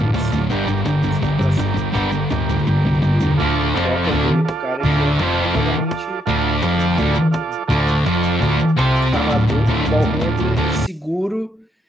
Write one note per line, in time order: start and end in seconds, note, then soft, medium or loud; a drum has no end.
0.00 0.10 G1 medium
0.00 0.11 D2 medium
0.00 0.12 A2 medium
0.00 0.10 F4 medium
0.00 0.11 A4 medium
0.00 0.11 D5 medium
0.12 0.27 D1 medium
0.12 0.30 D2 medium
0.12 0.30 A2 loud
0.12 0.45 F4 medium
0.12 0.45 A4 medium
0.12 0.45 D5 loud
0.12 cajon slap loud
0.12 shaker medium
0.32 0.46 D1 medium
0.32 0.48 D2 medium
0.32 0.49 A2 medium
0.32 cajon bass medium
0.32 shaker loud
0.49 0.64 G1 medium
0.49 0.67 G2 medium
0.49 0.67 D3 medium
0.49 0.67 G3 loud
0.49 0.81 G4 medium
0.49 0.81 A#4 medium
0.49 0.82 D5 loud
0.49 cajon bass loud
0.49 shaker medium
0.66 0.81 G1 medium
0.66 0.84 G2 medium
0.66 0.84 D3 medium
0.66 shaker loud
0.77 shaker soft
0.85 1.14 G1 loud
0.85 1.02 G2 medium
0.85 1.02 D3 medium
0.85 1.18 G4 medium
0.85 1.18 A#4 medium
0.85 cajon slap loud
0.85 shaker medium
0.89 1.18 D5 loud
1.03 1.20 G2 medium
1.03 1.20 D3 medium
1.03 cajon bass medium
1.03 shaker medium
1.15 shaker soft
1.21 1.37 G1 medium
1.21 1.37 G2 medium
1.21 1.38 D3 medium
1.21 1.54 G4 medium
1.21 1.53 A#4 medium
1.21 1.54 D5 medium
1.21 cajon bass loud
1.21 shaker medium
1.39 1.55 G1 medium
1.39 1.56 G2 medium
1.39 1.56 D3 medium
1.39 cajon bass medium
1.39 shaker loud
1.58 1.87 G1 medium
1.58 1.73 G2 medium
1.58 1.73 D3 medium
1.58 1.89 G4 medium
1.58 1.89 A#4 medium
1.58 1.89 D5 loud
1.58 cajon slap loud
1.58 shaker medium
1.74 1.91 G2 medium
1.74 1.92 D3 medium
1.74 cajon bass medium
1.74 shaker medium
1.92 2.23 G1 medium
1.92 2.10 G2 medium
1.92 2.10 D3 medium
1.92 2.11 G3 loud
1.92 2.24 G4 medium
1.92 2.24 A#4 medium
1.92 2.25 D5 medium
1.92 cajon bass loud
1.92 shaker medium
2.11 2.28 G2 medium
2.11 2.28 D3 medium
2.11 shaker medium
2.30 2.59 D1 medium
2.30 2.47 G2 medium
2.30 2.47 D3 medium
2.30 2.61 G4 medium
2.30 2.62 A#4 medium
2.30 2.62 D5 medium
2.30 cajon slap loud
2.30 shaker medium
2.49 2.65 G2 medium
2.49 2.66 D3 medium
2.49 cajon bass medium
2.49 shaker medium
2.59 shaker soft
2.67 2.81 G1 medium
2.67 2.83 G2 medium
2.67 2.83 D3 medium
2.67 2.98 G4 medium
2.67 2.99 A#4 medium
2.67 2.99 D5 medium
2.67 shaker medium
2.85 2.99 C2 medium
2.85 3.01 G2 medium
2.85 3.01 D3 medium
2.94 shaker soft
3.02 3.18 G1 medium
3.02 3.19 G2 medium
3.02 3.19 D3 medium
3.02 3.33 G4 medium
3.02 3.34 A#4 medium
3.02 3.34 D5 medium
3.02 shaker medium
3.20 3.35 E1 medium
3.20 3.37 G2 medium
3.20 3.38 D3 medium
3.20 shaker medium
3.37 3.73 D1 loud
3.37 3.74 D2 loud
3.37 3.75 D3 loud
3.37 3.69 F4 loud
3.37 3.69 A4 loud
3.37 3.69 D5 loud
3.37 cajon bass loud
3.73 4.08 F1 medium
3.73 4.10 F2 medium
3.73 4.11 F3 loud
3.73 4.04 F4 medium
3.73 4.05 A4 medium
3.73 4.05 D5 loud
3.77 cajon slap loud
4.09 4.28 D1 loud
4.09 4.28 D2 loud
4.09 4.29 D3 loud
4.09 4.41 F4 medium
4.09 4.42 A4 medium
4.09 4.41 D5 medium
4.09 cajon bass loud
4.44 4.77 F4 medium
4.44 4.76 A4 medium
4.44 4.77 D5 medium
4.49 cajon slap loud
4.80 5.17 D1 loud
4.80 5.12 F4 loud
4.80 5.12 A4 loud
4.80 5.13 D5 loud
4.80 cajon bass loud
4.85 5.20 D2 loud
4.85 5.22 D3 loud
5.17 5.52 F1 loud
5.17 5.55 F2 medium
5.17 5.48 F4 medium
5.17 5.49 A4 medium
5.17 5.49 D5 loud
5.17 cajon slap loud
5.22 5.56 F3 loud
5.47 cajon slap soft
5.52 5.71 D1 loud
5.52 5.72 D2 loud
5.52 5.73 D3 loud
5.52 5.84 F4 medium
5.52 5.84 A4 medium
5.52 5.84 D5 loud
5.52 cajon bass loud
5.86 6.19 F4 medium
5.86 6.20 A4 medium
5.86 6.20 D5 medium
5.91 cajon slap loud
6.26 6.60 D1 loud
6.26 6.62 D2 loud
6.26 6.63 D3 loud
6.26 6.57 F4 loud
6.26 6.57 A4 loud
6.26 6.57 D5 loud
6.26 cajon bass loud
6.26 shaker medium
6.61 6.96 F1 loud
6.61 6.98 F2 loud
6.61 6.98 F3 loud
6.61 6.93 F4 medium
6.61 6.93 A4 medium
6.61 6.94 D5 loud
6.61 cajon slap loud
6.61 shaker medium
6.80 shaker medium
6.90 cajon slap soft
6.95 7.15 D1 medium
6.95 7.16 D2 loud
6.95 7.27 F4 medium
6.95 7.27 A4 medium
6.95 7.28 D5 medium
6.95 cajon bass loud
6.95 shaker medium
6.99 7.16 D3 loud
7.15 shaker loud
7.31 7.63 F4 medium
7.31 7.64 A4 medium
7.31 7.64 D5 loud
7.31 cajon slap loud
7.31 shaker medium
7.52 shaker loud
7.68 8.03 D1 loud
7.68 8.05 D2 medium
7.68 8.06 D3 loud
7.68 7.99 F4 loud
7.68 7.99 A4 loud
7.68 7.99 D5 loud
7.68 cajon bass loud
7.68 shaker medium
7.88 shaker loud
7.97 shaker soft
8.06 8.39 F1 loud
8.06 8.40 F2 medium
8.06 8.41 F3 loud
8.06 8.36 F4 medium
8.06 8.37 A4 medium
8.06 8.37 D5 loud
8.06 cajon slap loud
8.06 shaker medium
8.23 shaker medium
8.33 cajon slap soft
8.33 shaker soft
8.40 8.58 D1 loud
8.40 8.59 D2 loud
8.40 8.59 D3 loud
8.40 8.71 F4 medium
8.40 8.71 A4 medium
8.40 8.72 D5 medium
8.40 cajon bass loud
8.40 shaker medium
8.59 shaker medium
8.69 shaker soft
8.77 9.11 C2 medium
8.77 9.12 C3 loud
8.77 9.13 C4 loud
8.77 9.07 F4 medium
8.77 9.08 A4 medium
8.77 9.08 D5 medium
8.77 cajon slap loud
8.77 shaker medium
8.96 shaker medium
9.13 9.27 D1 medium
9.13 9.30 D2 medium
9.13 9.30 A2 medium
9.13 9.31 D3 loud
9.13 9.44 F4 medium
9.13 9.45 A4 medium
9.13 9.44 D5 loud
9.13 cajon bass loud
9.13 shaker medium
9.30 9.45 D1 medium
9.30 9.48 D2 medium
9.30 9.49 A2 medium
9.30 shaker loud
9.40 shaker soft
9.48 9.63 D1 medium
9.48 9.65 D2 medium
9.48 9.66 A2 medium
9.48 9.81 F4 medium
9.48 9.80 A4 medium
9.48 cajon slap loud
9.48 shaker medium
9.52 9.81 D5 medium
9.66 9.81 D1 medium
9.66 9.84 D2 loud
9.66 9.85 A2 loud
9.66 9.85 D3 loud
9.66 cajon bass loud
9.66 shaker medium
9.76 shaker soft
9.85 9.99 D1 loud
9.85 10.02 D2 medium
9.85 10.01 A2 medium
9.85 10.16 F4 medium
9.85 10.16 A4 medium
9.85 10.17 D5 medium
9.85 cajon bass loud
9.85 shaker medium
10.02 10.17 D1 medium
10.02 10.20 D2 medium
10.02 10.20 A2 medium
10.02 shaker medium
10.20 10.35 D1 medium
10.20 10.37 D2 medium
10.20 10.37 A2 medium
10.20 10.52 F4 medium
10.20 cajon slap loud
10.20 shaker medium
10.24 10.53 A4 medium
10.24 10.53 D5 loud
10.37 10.52 D1 medium
10.37 10.55 D2 medium
10.37 10.55 A2 medium
10.37 cajon bass medium
10.37 shaker medium
10.56 10.70 D1 loud
10.56 10.73 D2 medium
10.56 10.74 A2 loud
10.56 10.74 D3 loud
10.56 10.87 F4 medium
10.56 10.87 A4 medium
10.56 10.87 D5 loud
10.56 cajon bass loud
10.56 shaker medium
10.74 10.87 D1 medium
10.74 10.87 D2 medium
10.74 10.87 A2 medium
10.74 shaker medium
10.82 shaker soft